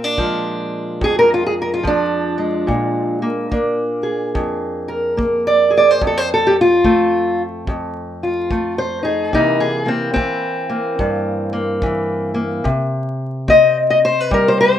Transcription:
Already playing: A#2 A#4
0.04 D4
0.18 F3 G#3, kick
1.01 F2 G#4, kick
1.19 A#4
1.34 F4
1.46 G#4
1.62 A#4
1.74 F4
1.83 F3 D4, kick
2.38 G#3
2.67 A#2, kick
3.22 A#3
3.51 A#3 D4, kick
4.03 G#4
4.35 F2, kick
4.88 A#4
5.17 A#3, kick
5.47 D5
5.70 G#4
5.77 D5
5.91 C5
6.01 F2, kick
6.07 A4
6.18 C5
6.34 A4
6.47 G4
6.61 F4
6.84 A3 C4, kick
7.67 F2, kick
8.23 F4
8.51 A3, kick
8.78 C5
9.03 D#4 G#4
9.33 C3 E3 A#3 D#4, kick
9.60 G#4
9.86 A#3 C4
10.14 E3 C4, kick
10.70 A#3
10.99 G2, kick
11.53 A#3
11.82 E3, kick
12.34 A#3
12.64 C3, kick
13.48 C4 D#5, kick
13.90 D#5
14.05 C5
14.20 B4
14.31 G3 A#4, kick
14.48 C5
14.61 C5

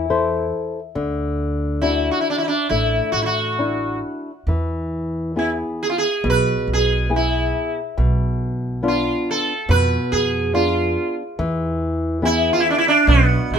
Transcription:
Already playing: E2 E4
0.10 E4 A4 C5
0.95 D2 D3
1.82 D4 E4 F#4
2.11 F#4
2.21 E4
2.30 D4
2.38 E4
2.43 E4
2.48 D4
2.69 A1 A3 E4
3.12 A1 F#4
3.22 E4 F#4
3.59 D4 E4 F#4
4.47 E2 E3
5.36 B3 E4 G#4
5.83 G#4
5.90 F4
5.98 G#4
6.24 B1 B2
6.30 B4
6.68 B1
6.73 G#4
7.09 B3 E4 G#4
7.16 E4
7.97 B1 B2
8.83 B3 D4 F4
8.88 F4
9.31 A4
9.69 F2 B2 B4
10.12 F2 G#4
10.53 B3 D4 F4
11.39 E2 E3
12.22 B3 E4 G#4
12.53 F4
12.60 E4
12.70 D4
12.78 E4
12.88 D4
13.07 B1 B2 B3
13.50 B1 G#3

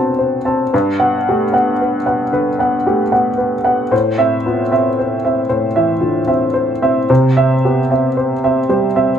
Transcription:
Already playing: A3 B3 C4 F#4 C5 A5
0.19 C5
0.45 C4 A5
0.73 G2 B4
1.00 B3 F#5
1.29 A3 G4
1.53 B3 F#5
1.81 B4
2.06 B3 F#5
2.32 D3 B4
2.59 B3 F#5
2.86 A3 G4
3.12 B3 F#5
3.38 B4
3.64 B3 F#5
3.91 A2 C5
4.18 C4 E5
4.46 B3 F4
4.72 C4 E5
4.99 C5
5.25 C4 E5
5.49 A2 C5
5.76 E3 E5
6.00 D3 F4
6.27 C4 E5
6.54 C5
6.82 C4 E5
7.10 C3 C5
7.37 C4 E5
7.65 B3 G4
7.91 C4 E5
8.17 C5
8.44 C4 E5
8.69 G3 C5
8.96 C4 E5

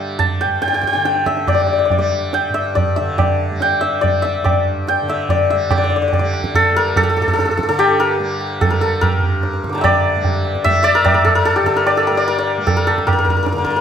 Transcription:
Already playing: G2 D3 G3 D5 E5 G5
0.19 A5, tabla tin, tabla ge
0.41 G2 G5, tabla na
0.62 G5, tabla te
0.68 G5
0.73 G5, tabla te
0.81 G5, tabla ke
0.87 G5
0.93 D3 G5, tabla te
1.05 G5, tabla te
1.16 tabla te
1.26 E5, tabla ke
1.37 tabla te
1.46 G3 D5, tabla na, tabla ge
1.55 D5
1.60 D5
1.67 D5
1.73 D5
1.79 D5
1.85 D5
1.90 D5, tabla tin, tabla ge
1.98 G3 D5
2.12 tabla na
2.33 G5, tabla te
2.49 G2
2.54 E5, tabla te
2.75 D5, tabla tin, tabla ge
2.96 E5, tabla te
3.01 D3
3.18 D5, tabla na, tabla ge
3.51 G3
3.60 G5, tabla te
3.81 E5, tabla te
4.01 G3 D5, tabla tin, tabla ge
4.22 E5, tabla te
4.44 D5, tabla na, tabla ge
4.51 G2
4.87 G5, tabla te
5.02 D3
5.08 E5, tabla te
5.29 D5, tabla tin, tabla ge
5.50 G3 E5, tabla te
5.70 D3 D5, tabla na, tabla ge
5.78 D5
5.84 D5
5.90 D5
5.96 D5
6.02 D5
6.08 D5
6.13 D5, tabla tin, tabla ge
6.19 G3 D5
6.34 tabla na
6.44 tabla ke
6.55 A4, tabla tin, tabla ge
6.71 G3
6.76 A#4
6.96 A4, tabla na, tabla ge
7.03 A4
7.10 A4
7.17 G2 A4, tabla te
7.22 A4
7.28 A4, tabla ge
7.33 A4
7.39 A4, tabla te
7.46 A4, tabla te
7.51 A4
7.57 A4, tabla ke
7.63 A4
7.69 D3 A4, tabla te
7.79 G4, tabla na
8.00 A#4, tabla na
8.19 G3, tabla tin
8.41 tabla na
8.61 A4, tabla tin, tabla ge
8.69 G3 A#4
8.81 A4
9.01 A#4, tabla na, tabla ge
9.17 G2
9.23 tabla ge
9.43 tabla te
9.54 tabla te
9.64 D3, tabla ke
9.69 A#5 D6
9.75 G5 A5, tabla te
9.81 D5 E5, tabla na, tabla ge
10.16 G3
10.24 tabla tin, tabla ge
10.45 tabla na
10.55 tabla ke
10.64 G3 E5, tabla tin, tabla ge
10.83 D5 E5
10.95 A#4
11.04 D5, tabla na, tabla ge
11.13 G2 A#4
11.25 A4, tabla ge
11.35 A#4
11.45 A4, tabla te
11.56 G4, tabla te
11.63 D3 A4, tabla ke
11.76 A#4, tabla te
11.87 D5, tabla na
11.97 A4
12.07 G3 A#4, tabla na
12.17 D5
12.27 A#4, tabla tin
12.39 D5
12.47 tabla na
12.58 G3
12.67 A4, tabla tin, tabla ge
12.77 A#4
12.87 A4, tabla na
12.98 tabla ke
13.05 G2 A#4, tabla na, tabla ge
13.13 A#4
13.19 A#4
13.25 A#4, tabla ge
13.30 A#4
13.37 A#4
13.43 A#4, tabla te
13.48 A#4
13.52 D3 A#4
13.57 A#4, tabla te
13.64 A#4, tabla ke
13.70 A#4
13.76 A#4, tabla te

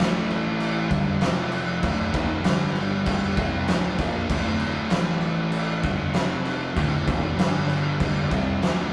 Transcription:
0.00 A1 A2 E3 A3, snare
0.30 crash
0.60 crash
0.91 G1 G2 D3 G3, kick, crash
1.21 F1 F2 C3 F3, snare, crash
1.52 crash
1.83 D1 D2 A2 D3, kick, crash
2.14 D#1 D#2 A#2 D#3, kick, crash
2.44 G1 G2 D3 G3, snare, crash
2.75 crash
3.06 G1 G2 D3 G3, kick, crash
3.37 C2 C3 G3 C4, kick, crash
3.68 D1 D2 A2 D3, snare, crash
3.98 A#1 A#2 F3 A#3, kick, crash
4.30 D1 D2 A2 D3, kick, crash
4.60 crash
4.90 A1 A2 E3 A3, snare, crash
5.21 crash
5.52 crash
5.83 G1 G2 D3 G3, kick, crash
6.14 F1 F2 C3 F3, snare, crash
6.45 crash
6.76 D1 D2 A2 D3, kick, crash
7.08 D#1 D#2 A#2 D#3, kick, crash
7.37 G1 G2 D3 G3, snare, crash
7.69 crash
8.00 G1 G2 D3 G3, kick, crash
8.31 C2 C3 G3 C4, kick, crash
8.62 D1 D2 A2 D3, snare, crash

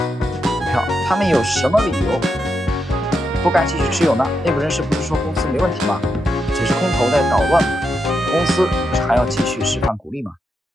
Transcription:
Already playing: B2 F#3 D#4 F#4
0.00 B2 D#4 F#4 B4
0.20 F#1 A#3 D#4 F#4 B4, kick, closed hi-hat, tambourine
0.32 snare, closed hi-hat
0.44 A#1 B3 D#4 F#4 G#4 B4 B5, snare, clap, closed hi-hat, tambourine
0.61 G#5
0.66 F1 A#3 D#4 F#4 B4, closed hi-hat, tambourine
0.75 F#5, closed hi-hat
0.88 F#1 F#3 A#3 C#4 F#4 A#4 A#5, closed hi-hat
1.01 snare
1.10 C#4 F#4 A#4 G#5, closed hi-hat, tambourine
1.23 F#1
1.33 C#4 F#4 A#4, snare, clap, closed hi-hat, tambourine
1.55 F#1 C#4 F#4 G#4 F#5, closed hi-hat, tambourine
1.77 F3 C#4 F#4 A#4 D#5, kick, closed hi-hat, tambourine
1.90 F#2 C#5
2.00 C#2 G#3 C#4 F4 F#4 A#4, kick, closed hi-hat, tambourine
2.08 A#4, closed hi-hat
2.13 A#1, snare
2.22 A#3 C#4 F#4 A#4 C#5, snare, clap, closed hi-hat, tambourine
2.35 C#2
2.39 C#5
2.45 F#2 C#4 F#4 A#4, closed hi-hat, tambourine
2.67 F#1 F#3 A#3 C#4 F#4 A#4 C#5, kick, crash, tambourine
2.89 A#1 G#3 C#4 F#4 G#4 A#4 C#5, kick, ride, tambourine
3.02 snare
3.12 C#2 A#3 C#4 F#4 A#4 D#5, snare, clap, ride, tambourine
3.34 F#2 C#4 F#4 A#4 C#5, kick, ride, tambourine
3.56 C#2 F#3 C#4 D#4 F#4 A#4 C#5, ride, tambourine
3.79 F#2 G#3 C#4 F4 F#4 G#4 A#4 C#5, kick, ride, tambourine
3.91 snare, ride
4.02 A#3 C#4 F#4 A#4 C#5, snare, clap, ride, tambourine
4.24 F#1 C#4 F#4 A#4 C#5, ride, tambourine
4.46 G#1 G#3 C4 D#4 F#4 G#4 C5, ride
4.59 snare
4.69 C2 D#4 F#4 G#4 C5, ride, tambourine
4.81 snare
4.91 D#2 D#4 F#4 G#4 C5, snare, clap, ride, tambourine
5.14 D#4 F#4 G#4 C5, kick, ride, tambourine
5.25 F#2
5.35 D#2 C4 D#4 F#4 G#4 C5, kick, ride, tambourine
5.59 G#2 G#3 D#4 F4 F#4 G#4 C5, kick, ride, tambourine
5.71 snare
5.81 F#3 D#4 F#4 G#4 C5, snare, clap, tambourine
6.02 G#1 D#4 F#4 G#4 C5, mid tom, tambourine
6.15 floor tom
6.25 A#1 F3 G#3 C#4 F4 G#4 C#5, kick, crash, tambourine
6.48 C#4 F4 G#4 C#5, kick, ride, tambourine
6.59 A#1, snare
6.70 A#2 C#4 F4 G#4 A#4 C#5 F5, snare, clap, ride, tambourine
6.93 G#2 C4 C#4 F4 G#4 C#5, kick, ride, tambourine
7.14 D#2 F3 C#4 F4 G#4 C#5, ride, tambourine
7.18 G#5
7.37 C#4 F4 G#4 C#5 G5, kick, ride, tambourine
7.49 C#2
7.59 C#4 F4 G#4 C#5, snare, clap, ride, tambourine
7.82 C2 C#4 F4 G#4 C#5 F5, open hi-hat, ride, tambourine
7.93 G#1, ride
8.04 A#1 D#3 G3 C4 D#4 G4 C5, hi-hat pedal, ride
8.10 D#5
8.26 C4 D#4 G4 A#4, ride
8.38 A#1, snare
8.49 F2 C4 D#4 G4 C5, snare, clap, ride, tambourine
8.71 C4 D#4 G4 C5, kick, ride, tambourine
8.83 D#2
8.93 A#1 C4 D#4 G4 D#5, kick, ride, tambourine
9.16 C4 D#4 G4 C5, kick, ride, tambourine
9.27 G#1, snare, ride
9.38 C4 D#4 G4 C5, snare, clap, ride, tambourine
9.60 G1 C4 D#4 G4 D#5, ride, tambourine
9.72 C2, ride
9.82 C#2 F3 G#3 C#4 F4 G#4 C#5, kick, ride

